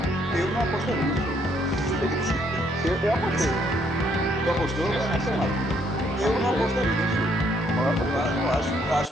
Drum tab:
T2 |-------o----o---|----------------|----------------|----------------|
FT |o-o---o-o-o--o--|o-o---o-o-o--o--|o-o---o-o-o--o--|o-o---o-o-o--o--|
BD |o---o---o---o---|o---o---o---o---|o---o---o---o---|o---o---o---o---|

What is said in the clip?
Eu não apostaria nesse jogo. eu, eu apostei. Esse... Tu apostou? É muito maluco, Eu não apostaria nesse jogo. Eu, eu, eu, acho, eu acho